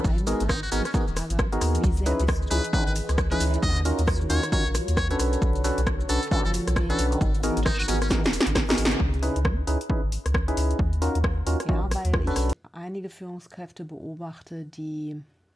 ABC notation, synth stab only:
X:1
M:4/4
L:1/16
Q:"Swing 16ths" 1/4=134
K:C#dor
V:1 name="Synth stab"
z2 [B,DFGA] z3 [B,DFGA] z [B,DFGA] z4 [B,DFGA]3 | z2 [CDEGB] z3 [CDEGB] z [CDEGB] z4 [CDEGB]3 | z2 [CD^EFA] z3 [CDEFA] z [CDEFA] z4 [C=DF=AB]3- | [C=DF=AB]2 [CDFAB] z3 [CDFAB] z [CDFAB] z4 [CDFAB]3 |
z2 [B,DFGA] z3 [B,DFGA] z [B,DFGA] z4 [B,DFGA]3 | z2 [CDEGB] z3 [CDEGB] z [CDEGB] z4 [CDEGB]3 | z2 [CD^EFA] z3 [CDEFA] z [CDEFA] z4 [C=DF=AB]3 |]